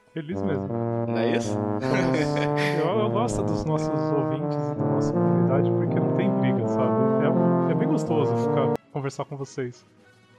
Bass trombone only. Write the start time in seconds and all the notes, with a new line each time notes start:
0.32 G2
0.69 A#2
1.07 A#2
1.44 G#2
1.81 C3
2.17 D3
2.91 A#2
3.28 G#2
3.65 D#3
4.39 D3
4.76 A2
5.13 A#2
5.87 C3
6.61 A2
6.98 C3
8.07 A#2
8.44 D3